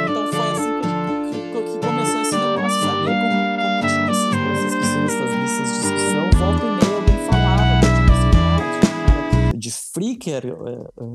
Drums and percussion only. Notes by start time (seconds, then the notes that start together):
6.32 kick, ride
6.57 ride
6.82 snare, clap, ride
7.07 kick, ride
7.32 ride
7.58 ride
7.83 snare, clap, ride
8.08 kick, ride
8.32 kick, ride
8.58 ride
8.83 snare, clap, ride
9.08 kick, ride
9.33 ride